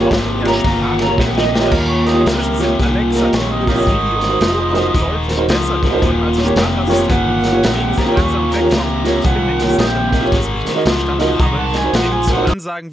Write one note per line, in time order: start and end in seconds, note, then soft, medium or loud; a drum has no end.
0.00 0.10 F4 medium
0.00 0.10 G4 medium
0.00 0.11 A#4 medium
0.00 0.11 C#5 medium
0.11 0.63 G#1 medium
0.11 0.41 D#2 medium
0.11 0.42 C3 medium
0.11 kick medium
0.11 snare loud
0.11 ride medium
0.44 0.63 D#2 medium
0.44 0.63 C3 medium
0.44 0.54 F4 medium
0.44 0.54 G4 medium
0.44 0.55 A#4 medium
0.44 0.55 C#5 medium
0.44 snare soft
0.44 ride medium
0.48 0.82 A#5 medium
0.64 1.16 G1 medium
0.64 1.14 D#2 medium
0.64 1.15 A#2 medium
0.64 kick medium
0.64 snare soft
0.64 ride medium
0.84 1.01 F#5 medium
0.97 1.03 A#4 soft
0.97 1.03 C#5 soft
0.97 snare soft
0.97 ride medium
1.02 1.19 A#5 medium
1.07 1.17 F4 medium
1.07 1.18 G4 soft
1.07 1.18 A#4 medium
1.07 1.18 C#5 medium
1.18 1.70 A#1 medium
1.18 1.49 D#2 medium
1.18 1.49 C3 medium
1.18 1.36 F#5 medium
1.18 kick medium
1.18 snare medium
1.37 1.71 D#5 medium
1.37 snare medium
1.50 1.70 D#2 medium
1.50 1.70 C3 medium
1.50 1.56 A#4 soft
1.50 1.57 C#5 soft
1.55 snare medium
1.60 1.71 F4 medium
1.60 1.71 G4 medium
1.60 1.72 A#4 medium
1.60 1.72 C#5 medium
1.71 2.21 D#2 medium
1.71 2.24 D#2 medium
1.71 2.22 A#2 medium
1.71 1.91 A#4 medium
1.71 kick loud
1.71 snare soft
1.71 crash loud
1.89 2.06 C#5 medium
2.04 2.14 G4 medium
2.04 2.10 A#4 soft
2.04 2.15 A#4 medium
2.04 2.11 C#5 soft
2.04 2.28 D#5 medium
2.04 snare soft
2.04 closed hi-hat medium
2.14 2.25 F4 medium
2.14 2.25 G4 medium
2.14 2.25 A#4 medium
2.14 2.26 C#5 medium
2.25 2.78 C#2 medium
2.25 2.57 D#2 medium
2.25 2.57 C3 medium
2.25 2.60 A#4 medium
2.25 snare loud
2.25 closed hi-hat medium
2.59 2.77 D#2 medium
2.59 2.78 C3 medium
2.59 2.69 F4 medium
2.59 2.70 G4 medium
2.59 2.70 A#4 medium
2.59 2.70 C#5 medium
2.59 snare soft
2.59 closed hi-hat medium
2.80 3.32 C2 medium
2.80 3.29 D#2 medium
2.80 3.30 A#2 medium
2.80 kick loud
2.80 snare soft
2.80 closed hi-hat medium
3.12 3.18 A#4 soft
3.12 3.19 C#5 soft
3.12 snare soft
3.12 closed hi-hat medium
3.18 3.32 F4 medium
3.18 3.37 A#4 medium
3.22 3.33 G4 medium
3.22 3.33 A#4 medium
3.22 3.33 D#5 medium
3.33 3.85 A#1 medium
3.33 3.64 D#2 medium
3.33 3.64 C3 medium
3.33 3.53 C#5 medium
3.33 snare loud
3.33 closed hi-hat medium
3.51 3.69 D#5 medium
3.66 3.85 D#2 medium
3.66 3.86 C3 medium
3.66 3.78 G4 medium
3.66 3.71 A#4 soft
3.66 3.76 A#4 medium
3.66 3.72 C#5 soft
3.66 5.27 D#5 loud
3.66 kick medium
3.66 snare soft
3.66 closed hi-hat medium
3.75 3.86 F4 medium
3.75 3.86 G4 medium
3.75 3.87 A#4 medium
3.75 3.87 C#5 medium
3.87 4.39 G#1 medium
3.87 4.37 G#2 medium
3.87 4.37 D#3 medium
3.87 kick loud
3.87 closed hi-hat medium
4.18 4.25 A#4 soft
4.18 4.26 C5 soft
4.18 closed hi-hat medium
4.23 snare soft
4.29 4.40 D#4 medium
4.29 4.40 F#4 medium
4.29 4.40 A#4 medium
4.29 4.40 C5 medium
4.41 4.93 F1 medium
4.41 4.72 G#2 medium
4.41 4.72 F3 loud
4.41 snare loud
4.41 closed hi-hat medium
4.73 4.93 G#2 medium
4.73 4.93 F3 medium
4.73 4.84 D#4 medium
4.73 4.84 F#4 medium
4.73 4.84 A#4 medium
4.73 4.84 C5 loud
4.73 snare soft
4.73 closed hi-hat medium
4.94 5.47 D#1 medium
4.94 5.45 G#2 medium
4.94 5.45 D#3 medium
4.94 kick loud
4.94 closed hi-hat loud
5.27 5.33 A#4 medium
5.27 5.34 C5 medium
5.27 snare soft
5.27 closed hi-hat medium
5.37 5.48 D#4 medium
5.37 5.48 F#4 medium
5.37 5.48 A#4 medium
5.37 5.48 C5 medium
5.48 6.00 C#2 medium
5.48 5.80 G#2 medium
5.48 5.80 F3 medium
5.48 snare loud
5.48 closed hi-hat medium
5.81 6.01 G#2 medium
5.81 6.01 F3 medium
5.81 5.87 A#4 soft
5.81 5.88 C5 medium
5.81 kick medium
5.81 snare soft
5.81 closed hi-hat medium
5.91 6.01 D#4 medium
5.91 6.02 F#4 medium
5.91 6.02 A#4 medium
5.91 6.02 C5 medium
6.02 6.54 D#1 medium
6.02 6.53 D#2 medium
6.02 6.53 A#2 loud
6.02 kick loud
6.02 closed hi-hat medium
6.35 6.41 A#4 soft
6.35 6.41 C#5 medium
6.35 snare soft
6.35 closed hi-hat medium
6.44 6.55 F4 medium
6.44 6.56 G4 medium
6.44 6.56 A#4 medium
6.44 6.56 C#5 medium
6.56 7.08 F1 medium
6.56 6.87 D#2 medium
6.56 6.87 C3 medium
6.56 snare loud
6.56 closed hi-hat medium
6.88 7.08 D#2 medium
6.88 7.08 C3 medium
6.88 6.99 F4 medium
6.88 6.99 G4 medium
6.88 6.99 A#4 medium
6.88 7.00 C#5 medium
6.88 closed hi-hat medium
6.92 snare soft
7.09 7.62 G1 medium
7.09 7.59 D#2 medium
7.09 7.60 A#2 medium
7.09 7.95 F#5 medium
7.09 kick loud
7.09 closed hi-hat medium
7.42 7.48 A#4 soft
7.42 7.49 C#5 soft
7.42 snare soft
7.42 closed hi-hat medium
7.52 7.63 F4 medium
7.52 7.63 G4 medium
7.52 7.63 A#4 medium
7.52 7.63 C#5 medium
7.63 7.95 A#1 medium
7.63 7.94 D#2 medium
7.63 7.94 C3 medium
7.63 snare loud
7.63 closed hi-hat medium
7.96 8.15 D#2 medium
7.96 8.15 C3 medium
7.96 8.02 A#4 soft
7.96 8.02 C5 soft
7.96 8.19 A#5 medium
7.96 muted fingered electric bass stroke soft
7.96 kick medium
7.96 snare soft
7.96 closed hi-hat medium
8.06 8.17 F4 medium
8.06 8.17 G4 medium
8.06 8.17 A#4 medium
8.06 8.18 C#5 medium
8.16 8.67 D#2 medium
8.16 8.69 D#2 medium
8.16 8.67 A#2 medium
8.16 8.55 C#6 medium
8.16 kick loud
8.16 snare soft
8.16 closed hi-hat medium
8.50 8.56 A#4 soft
8.50 8.56 C#5 soft
8.50 9.23 A#5 medium
8.50 snare soft
8.50 closed hi-hat medium
8.60 8.70 F4 medium
8.60 8.71 G4 medium
8.60 8.71 A#4 medium
8.60 8.71 C#5 medium
8.70 9.23 C#2 medium
8.70 9.01 D#2 medium
8.70 9.01 C3 medium
8.70 snare loud
8.70 closed hi-hat medium
9.04 9.22 D#2 medium
9.04 9.22 C3 medium
9.04 9.14 F4 medium
9.04 9.15 G4 medium
9.04 9.15 A#4 medium
9.04 9.15 C#5 medium
9.04 snare soft
9.04 closed hi-hat medium
9.24 9.77 C2 medium
9.24 9.74 D#2 medium
9.24 9.75 A#2 medium
9.24 9.77 F#5 medium
9.24 kick loud
9.24 closed hi-hat medium
9.58 9.63 A#4 soft
9.58 9.64 C#5 soft
9.58 snare soft
9.58 closed hi-hat medium
9.68 9.78 F4 medium
9.68 9.78 G4 medium
9.68 9.79 A#4 medium
9.68 9.79 C#5 medium
9.78 10.30 A#1 medium
9.78 10.09 D#2 medium
9.78 10.09 C3 medium
9.78 9.87 D#5 medium
9.78 10.31 G5 loud
9.78 snare loud
9.78 closed hi-hat medium
10.12 10.30 D#2 medium
10.12 10.30 C3 medium
10.12 10.17 A#4 soft
10.12 10.18 D#5 soft
10.12 kick medium
10.12 snare soft
10.12 closed hi-hat medium
10.22 10.32 F4 medium
10.22 10.33 G4 medium
10.22 10.33 A#4 medium
10.22 10.33 C#5 medium
10.32 10.64 G#1 medium
10.32 10.82 G#2 medium
10.32 10.82 D#3 medium
10.32 kick loud
10.32 snare soft
10.32 closed hi-hat medium
10.65 10.71 A#4 soft
10.65 10.72 C5 medium
10.65 muted fingered electric bass stroke soft
10.65 snare soft
10.65 closed hi-hat medium
10.75 10.85 D#4 medium
10.75 10.86 F#4 medium
10.75 10.86 A#4 medium
10.75 10.86 D#5 medium
10.85 11.38 C#2 medium
10.85 11.16 G#2 medium
10.85 11.17 F3 medium
10.85 snare loud
10.85 closed hi-hat medium
11.19 11.38 G#2 medium
11.19 11.38 F3 medium
11.19 11.29 D#4 medium
11.19 11.29 F#4 medium
11.19 11.30 A#4 medium
11.19 11.30 D#5 medium
11.19 snare soft
11.19 closed hi-hat medium
11.39 11.92 C2 medium
11.39 11.89 G#2 medium
11.39 11.90 D#3 medium
11.39 11.57 A#5 medium
11.39 kick loud
11.39 closed hi-hat medium
11.59 11.65 F#5 medium
11.59 11.79 A5 medium
11.72 11.78 A#4 soft
11.72 11.79 D#5 soft
11.72 snare soft
11.72 closed hi-hat medium
11.78 11.94 G#5 medium
11.83 11.93 D#4 medium
11.83 11.94 F#4 medium
11.83 11.94 A#4 medium
11.83 11.94 C5 medium
11.93 12.45 A#1 medium
11.93 12.24 G#2 medium
11.93 12.24 F3 medium
11.93 12.14 F#5 medium
11.93 snare loud
11.93 closed hi-hat medium
12.12 12.29 G#5 medium
12.27 12.45 G#2 medium
12.27 12.45 F3 medium
12.27 12.32 A#4 soft
12.27 12.33 C5 soft
12.27 kick medium
12.27 snare soft
12.27 closed hi-hat medium
12.32 12.46 D#4 medium
12.32 12.48 F#5 medium
12.37 12.47 F#4 medium
12.37 12.47 A#4 medium
12.37 12.48 C5 medium
12.47 12.54 G#1 medium
12.47 12.54 G#2 medium
12.47 12.54 D#3 medium
12.47 12.54 D#5 medium
12.47 kick loud
12.47 snare soft
12.47 closed hi-hat medium